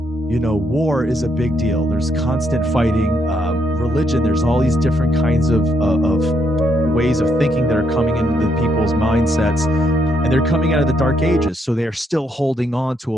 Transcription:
0, 0, Header, 1, 5, 480
1, 0, Start_track
1, 0, Tempo, 500000
1, 11027, End_track
2, 0, Start_track
2, 0, Title_t, "Singing bowl"
2, 0, Program_c, 0, 14
2, 0, Note_on_c, 0, 82, 57
2, 11027, Note_off_c, 0, 82, 0
2, 11027, End_track
3, 0, Start_track
3, 0, Title_t, "Soft synth lead"
3, 0, Program_c, 1, 80
3, 5865, Note_on_c, 1, 71, 94
3, 6333, Note_on_c, 1, 73, 107
3, 6347, Note_off_c, 1, 71, 0
3, 6575, Note_on_c, 1, 71, 102
3, 6589, Note_off_c, 1, 73, 0
3, 7314, Note_on_c, 1, 70, 101
3, 7329, Note_off_c, 1, 71, 0
3, 8774, Note_off_c, 1, 70, 0
3, 10730, Note_on_c, 1, 68, 92
3, 11027, Note_off_c, 1, 68, 0
3, 11027, End_track
4, 0, Start_track
4, 0, Title_t, "Ambient pad"
4, 0, Program_c, 2, 92
4, 0, Note_on_c, 2, 58, 75
4, 0, Note_on_c, 2, 63, 73
4, 0, Note_on_c, 2, 75, 70
4, 11027, Note_off_c, 2, 58, 0
4, 11027, Note_off_c, 2, 63, 0
4, 11027, Note_off_c, 2, 75, 0
4, 11027, End_track
5, 0, Start_track
5, 0, Title_t, "Synth drone"
5, 0, Program_c, 3, 95
5, 0, Note_on_c, 3, 39, 75
5, 0, Note_on_c, 3, 51, 70
5, 11027, Note_off_c, 3, 39, 0
5, 11027, Note_off_c, 3, 51, 0
5, 11027, End_track
0, 0, End_of_file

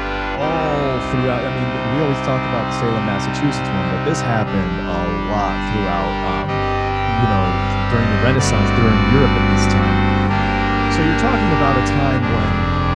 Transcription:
0, 0, Header, 1, 2, 480
1, 0, Start_track
1, 0, Key_signature, -3, "minor"
1, 0, Tempo, 1015228
1, 185, Time_signature, 4, 2, 24, 8
1, 2106, Tempo, 996678
1, 2107, Key_signature, -2, "minor"
1, 3066, Tempo, 958466
1, 6321, End_track
2, 0, Start_track
2, 0, Title_t, "Pipe organ"
2, 0, Program_c, 0, 19
2, 0, Note_on_c, 0, 31, 66
2, 0, Note_on_c, 0, 43, 62
2, 0, Note_on_c, 0, 55, 52
2, 0, Note_on_c, 0, 62, 53
2, 0, Note_on_c, 0, 65, 50
2, 0, Note_on_c, 0, 71, 100
2, 164, Note_off_c, 0, 43, 0
2, 165, Note_off_c, 0, 55, 0
2, 165, Note_off_c, 0, 62, 0
2, 166, Note_off_c, 0, 31, 0
2, 166, Note_off_c, 0, 65, 0
2, 166, Note_off_c, 0, 71, 0
2, 184, Note_on_c, 0, 36, 52
2, 184, Note_on_c, 0, 48, 54
2, 184, Note_on_c, 0, 60, 46
2, 185, Note_on_c, 0, 72, 82
2, 186, Note_on_c, 0, 55, 45
2, 188, Note_on_c, 0, 63, 41
2, 1846, Note_off_c, 0, 72, 0
2, 2088, Note_off_c, 0, 36, 0
2, 2088, Note_off_c, 0, 48, 0
2, 2088, Note_off_c, 0, 60, 0
2, 2089, Note_off_c, 0, 55, 0
2, 2090, Note_off_c, 0, 63, 0
2, 2106, Note_on_c, 0, 55, 48
2, 2106, Note_on_c, 0, 62, 50
2, 2107, Note_on_c, 0, 31, 54
2, 2107, Note_on_c, 0, 67, 49
2, 2108, Note_on_c, 0, 43, 57
2, 2593, Note_on_c, 0, 72, 85
2, 2796, Note_off_c, 0, 72, 0
2, 2832, Note_on_c, 0, 70, 72
2, 3033, Note_off_c, 0, 70, 0
2, 3047, Note_off_c, 0, 55, 0
2, 3047, Note_off_c, 0, 62, 0
2, 3048, Note_off_c, 0, 31, 0
2, 3048, Note_off_c, 0, 43, 0
2, 3048, Note_off_c, 0, 67, 0
2, 3075, Note_on_c, 0, 31, 59
2, 3076, Note_on_c, 0, 67, 50
2, 3077, Note_on_c, 0, 43, 57
2, 3077, Note_on_c, 0, 60, 50
2, 3078, Note_on_c, 0, 55, 48
2, 3078, Note_on_c, 0, 75, 93
2, 3281, Note_off_c, 0, 75, 0
2, 3319, Note_on_c, 0, 79, 94
2, 3521, Note_off_c, 0, 79, 0
2, 3558, Note_on_c, 0, 77, 104
2, 3758, Note_off_c, 0, 77, 0
2, 3794, Note_on_c, 0, 75, 105
2, 3996, Note_off_c, 0, 75, 0
2, 4014, Note_off_c, 0, 31, 0
2, 4015, Note_off_c, 0, 43, 0
2, 4015, Note_off_c, 0, 55, 0
2, 4015, Note_off_c, 0, 60, 0
2, 4015, Note_off_c, 0, 67, 0
2, 4035, Note_on_c, 0, 43, 72
2, 4035, Note_on_c, 0, 57, 57
2, 4037, Note_on_c, 0, 31, 69
2, 4037, Note_on_c, 0, 60, 58
2, 4037, Note_on_c, 0, 74, 116
2, 4038, Note_on_c, 0, 66, 59
2, 4737, Note_off_c, 0, 74, 0
2, 4753, Note_on_c, 0, 72, 111
2, 4958, Note_off_c, 0, 72, 0
2, 4977, Note_off_c, 0, 43, 0
2, 4977, Note_off_c, 0, 57, 0
2, 4978, Note_off_c, 0, 31, 0
2, 4978, Note_off_c, 0, 60, 0
2, 4978, Note_off_c, 0, 66, 0
2, 4990, Note_on_c, 0, 31, 69
2, 4990, Note_on_c, 0, 58, 63
2, 4990, Note_on_c, 0, 70, 101
2, 4991, Note_on_c, 0, 43, 72
2, 4991, Note_on_c, 0, 62, 63
2, 4992, Note_on_c, 0, 67, 62
2, 5693, Note_off_c, 0, 70, 0
2, 5931, Note_off_c, 0, 58, 0
2, 5932, Note_off_c, 0, 31, 0
2, 5932, Note_off_c, 0, 43, 0
2, 5932, Note_off_c, 0, 62, 0
2, 5932, Note_off_c, 0, 67, 0
2, 5950, Note_on_c, 0, 60, 66
2, 5952, Note_on_c, 0, 68, 63
2, 5953, Note_on_c, 0, 29, 77
2, 5955, Note_on_c, 0, 41, 82
2, 5956, Note_on_c, 0, 62, 67
2, 6321, Note_off_c, 0, 29, 0
2, 6321, Note_off_c, 0, 41, 0
2, 6321, Note_off_c, 0, 60, 0
2, 6321, Note_off_c, 0, 62, 0
2, 6321, Note_off_c, 0, 68, 0
2, 6321, End_track
0, 0, End_of_file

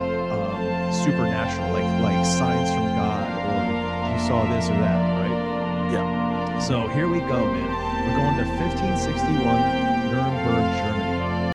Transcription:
0, 0, Header, 1, 6, 480
1, 0, Start_track
1, 0, Key_signature, -1, "major"
1, 0, Tempo, 1015228
1, 266, Tempo, 899550
1, 746, Tempo, 872093
1, 1704, Time_signature, 4, 2, 24, 8
1, 2186, Tempo, 891530
1, 3626, Tempo, 953895
1, 4106, Tempo, 875912
1, 6198, End_track
2, 0, Start_track
2, 0, Title_t, "Violin section"
2, 0, Program_c, 0, 48
2, 0, Note_on_c, 0, 72, 46
2, 260, Note_on_c, 0, 81, 51
2, 265, Note_off_c, 0, 72, 0
2, 742, Note_off_c, 0, 81, 0
2, 742, Note_on_c, 0, 79, 59
2, 1702, Note_off_c, 0, 79, 0
2, 1710, Note_on_c, 0, 77, 51
2, 2178, Note_off_c, 0, 77, 0
2, 2180, Note_on_c, 0, 76, 55
2, 2663, Note_off_c, 0, 76, 0
2, 2665, Note_on_c, 0, 74, 49
2, 3149, Note_off_c, 0, 74, 0
2, 3387, Note_on_c, 0, 74, 47
2, 3608, Note_off_c, 0, 74, 0
2, 3628, Note_on_c, 0, 72, 58
2, 4097, Note_off_c, 0, 72, 0
2, 4104, Note_on_c, 0, 81, 59
2, 4582, Note_on_c, 0, 79, 60
2, 4583, Note_off_c, 0, 81, 0
2, 5545, Note_off_c, 0, 79, 0
2, 5548, Note_on_c, 0, 77, 63
2, 6019, Note_off_c, 0, 77, 0
2, 6031, Note_on_c, 0, 74, 67
2, 6198, Note_off_c, 0, 74, 0
2, 6198, End_track
3, 0, Start_track
3, 0, Title_t, "Violin section"
3, 0, Program_c, 1, 48
3, 0, Note_on_c, 1, 65, 33
3, 0, Note_on_c, 1, 72, 36
3, 242, Note_off_c, 1, 65, 0
3, 244, Note_off_c, 1, 72, 0
3, 256, Note_on_c, 1, 72, 36
3, 257, Note_on_c, 1, 65, 38
3, 1676, Note_off_c, 1, 72, 0
3, 1677, Note_off_c, 1, 65, 0
3, 1697, Note_on_c, 1, 65, 33
3, 1701, Note_on_c, 1, 70, 36
3, 2643, Note_off_c, 1, 65, 0
3, 2645, Note_off_c, 1, 70, 0
3, 2670, Note_on_c, 1, 70, 37
3, 2673, Note_on_c, 1, 65, 40
3, 3608, Note_off_c, 1, 70, 0
3, 3610, Note_off_c, 1, 65, 0
3, 3631, Note_on_c, 1, 60, 42
3, 3631, Note_on_c, 1, 67, 38
3, 4567, Note_off_c, 1, 67, 0
3, 4574, Note_off_c, 1, 60, 0
3, 4581, Note_on_c, 1, 60, 45
3, 4583, Note_on_c, 1, 67, 48
3, 5525, Note_off_c, 1, 60, 0
3, 5526, Note_off_c, 1, 67, 0
3, 5548, Note_on_c, 1, 65, 39
3, 5551, Note_on_c, 1, 69, 38
3, 6198, Note_off_c, 1, 65, 0
3, 6198, Note_off_c, 1, 69, 0
3, 6198, End_track
4, 0, Start_track
4, 0, Title_t, "Viola section"
4, 0, Program_c, 2, 48
4, 0, Note_on_c, 2, 57, 37
4, 0, Note_on_c, 2, 60, 36
4, 246, Note_off_c, 2, 57, 0
4, 247, Note_off_c, 2, 60, 0
4, 269, Note_on_c, 2, 57, 40
4, 269, Note_on_c, 2, 60, 43
4, 1684, Note_off_c, 2, 57, 0
4, 1684, Note_off_c, 2, 60, 0
4, 1702, Note_on_c, 2, 58, 43
4, 1703, Note_on_c, 2, 62, 40
4, 2645, Note_off_c, 2, 58, 0
4, 2646, Note_off_c, 2, 62, 0
4, 2663, Note_on_c, 2, 62, 45
4, 2664, Note_on_c, 2, 58, 44
4, 3605, Note_off_c, 2, 58, 0
4, 3605, Note_off_c, 2, 62, 0
4, 3623, Note_on_c, 2, 58, 42
4, 3626, Note_on_c, 2, 60, 45
4, 4563, Note_off_c, 2, 58, 0
4, 4564, Note_off_c, 2, 60, 0
4, 4580, Note_on_c, 2, 58, 48
4, 4580, Note_on_c, 2, 60, 49
4, 5525, Note_off_c, 2, 58, 0
4, 5525, Note_off_c, 2, 60, 0
4, 5538, Note_on_c, 2, 57, 43
4, 5540, Note_on_c, 2, 60, 48
4, 6198, Note_off_c, 2, 57, 0
4, 6198, Note_off_c, 2, 60, 0
4, 6198, End_track
5, 0, Start_track
5, 0, Title_t, "Cello section"
5, 0, Program_c, 3, 48
5, 0, Note_on_c, 3, 41, 39
5, 1681, Note_off_c, 3, 41, 0
5, 1708, Note_on_c, 3, 41, 36
5, 3605, Note_off_c, 3, 41, 0
5, 3627, Note_on_c, 3, 40, 39
5, 5525, Note_off_c, 3, 40, 0
5, 5547, Note_on_c, 3, 41, 41
5, 6198, Note_off_c, 3, 41, 0
5, 6198, End_track
6, 0, Start_track
6, 0, Title_t, "Double bass section"
6, 0, Program_c, 4, 48
6, 0, Note_on_c, 4, 29, 36
6, 1682, Note_off_c, 4, 29, 0
6, 1707, Note_on_c, 4, 29, 36
6, 3605, Note_off_c, 4, 29, 0
6, 3630, Note_on_c, 4, 28, 43
6, 5527, Note_off_c, 4, 28, 0
6, 5540, Note_on_c, 4, 29, 43
6, 6198, Note_off_c, 4, 29, 0
6, 6198, End_track
0, 0, End_of_file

